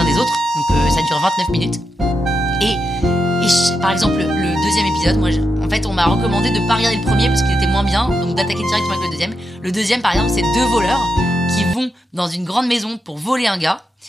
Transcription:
Already playing: upright bass A#1, grand piano A#1 A#2 D3 F3 A#3 F4, bandoneon A#5
0.69 upright bass F1, grand piano F1 F2 D3 F3 A#3 F4
1.48 upright bass A#1, grand piano A#1 A#2 D3 F3 A#3 F4
1.99 upright bass A#1, grand piano A#1 A#2 C3 F3 A#3 F4, bandoneon F5
2.26 bandoneon G5
3.01 upright bass F2, grand piano F2 C3 F3 A3 F4, bandoneon F5
3.80 bandoneon F5
4.01 grand piano D#2 C#3 D#3 G3 A#3 D#4, upright bass D#2, bandoneon D#5
4.30 bandoneon G5
4.56 bandoneon A#5
5.03 grand piano G#1 G#2 D#3 G#3 A#3 G#4, upright bass G#1
6.04 grand piano A#1 A#2 D3 F3 A#3 F4, upright bass A#1, bandoneon G5
6.32 bandoneon A5
7.05 grand piano C2 C3 E3 G3 E4, upright bass C2, bandoneon G5
7.85 bandoneon G5
8.06 grand piano F2 C3 F3 A3 F4, upright bass F2
8.10 bandoneon F5
8.37 bandoneon A5
8.55 bandoneon D6
8.63 bandoneon C6
10.13 upright bass A#1, grand piano A#1 A#2 D3 F3 A#3 F4, bandoneon A5
10.42 bandoneon A#5
11.16 upright bass F2, grand piano F2 C3 F3 A3 F4, bandoneon A5

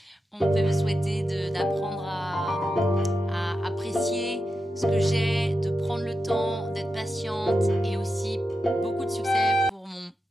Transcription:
0.40 felt piano G2 D3 G4 A#4 D5 F5
1.58 felt piano G4 A#4 D5 G5
2.33 felt piano A5 C6
2.48 felt piano A#5 D6
2.62 felt piano G5 A#5
2.76 felt piano G2 G3 F4 A4 D5 F5
3.94 felt piano F4 A4 D5 F5
4.82 felt piano G2 D3 G4 A#4 D5 F5
6.29 felt piano G4 A#4 D5 F5
7.46 felt piano G2 G3 F4 A#4 C5 F5
8.64 felt piano F4 A#4 C5 F5
9.25 violin G5

